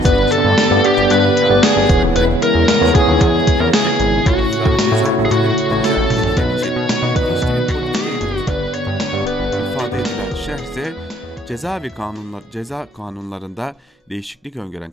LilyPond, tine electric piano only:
<<
  \new Staff \with { instrumentName = "Tine electric piano" } { \time 4/4 \key e \lydian \tempo 4 = 114 <b d' g' d''>8. r8 <b d' g' d''>16 <b d' g' d''>8. r8 <b d' g' d''>8. <b e' gis' cis''>8~ | <b e' gis' cis''>4 r16 <b e' gis' cis''>16 <b e' gis' b' cis''>4~ <b e' gis' b' cis''>16 r4 r16 | <a e' fis' cis''>8. r8 <a e' fis' cis''>16 <a e' fis' cis''>8. r8 <a e' fis' cis''>8. r8 | <b dis' fis' dis''>8. r8 <b dis' fis' dis''>16 <b dis' fis' d'' dis''>4~ <b dis' fis' d'' dis''>16 r4 r16 |
<b d' g' d''>8. r8 <b d' g' d''>16 <b d' g' d''>8. r8 <b d' g' b'>8. <b e' gis' cis''>8~ | <b e' gis' cis''>4 r16 <b e' gis' cis''>16 <b e' gis' cis''>4~ <b e' gis' cis''>16 r4 r16 | <a e' fis' cis''>8. r8 <a e' fis' cis''>16 <a e' fis' cis''>8 <b dis' fis' cis''>8 r16 <b dis' fis' cis''>8. r8 | }
  \new Staff \with { instrumentName = "Tine electric piano" } { \clef bass \time 4/4 \key e \lydian g,4. r2 e8~ | e4 r2. | a,4. r2 r8 | b,4. r2 r8 |
g,4. r2 e8~ | e4 r2. | a,4. r8 b,4. r8 | }
>>